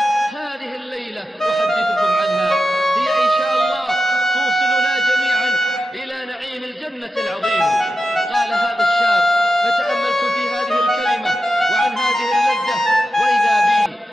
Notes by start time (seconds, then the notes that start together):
Already playing: G#5
1.40 D#5
1.69 F5
1.97 D#5
2.51 C#5
3.06 D#5
3.60 F5
3.88 F#5
7.16 C#5
7.43 E5
7.61 G#5
7.80 F#5
7.97 E5
8.15 F#5
8.34 G#5
8.52 F5
8.79 F5
9.82 D5
9.89 C#5
10.70 D#5
10.88 F#5
11.05 G#5
11.25 F#5
11.42 F5
11.60 F#5
11.79 G#5
11.96 C6
12.14 A#5
12.32 G#5
12.49 C6
12.64 A#5 C6
12.86 A5
13.14 G#5